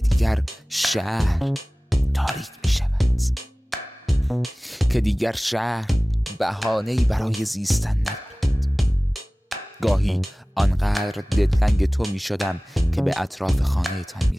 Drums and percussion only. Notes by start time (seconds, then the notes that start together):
0.11 kick, closed hi-hat
0.48 closed hi-hat
0.84 finger snap, closed hi-hat
1.20 kick, closed hi-hat
1.56 closed hi-hat
1.92 kick, closed hi-hat
2.28 finger snap, closed hi-hat
2.64 kick, closed hi-hat
3.00 kick, closed hi-hat
3.37 closed hi-hat
3.72 finger snap, closed hi-hat
4.09 kick, closed hi-hat
4.45 closed hi-hat
4.81 kick, closed hi-hat
5.89 kick, closed hi-hat
6.26 closed hi-hat
6.62 finger snap, closed hi-hat
6.98 kick, closed hi-hat
7.34 closed hi-hat
7.70 kick, closed hi-hat
8.06 finger snap, closed hi-hat
8.43 kick, closed hi-hat
8.79 kick, closed hi-hat
9.16 closed hi-hat
9.51 finger snap, closed hi-hat
9.87 kick, closed hi-hat
10.24 closed hi-hat
10.60 kick, closed hi-hat
10.95 finger snap, closed hi-hat
11.32 kick, closed hi-hat
11.53 kick
11.68 kick, closed hi-hat
12.04 closed hi-hat
12.40 finger snap, closed hi-hat
12.76 kick, closed hi-hat
13.12 closed hi-hat
13.49 kick, closed hi-hat
13.84 finger snap, closed hi-hat
14.21 kick, closed hi-hat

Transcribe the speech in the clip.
دیگر شهر تاریک می شود که دیگر شهر بهانه‌ای برای زیستن ندارد. گاهی آنقدر دلتنگ تو می شدم که به اطراف خانه تان می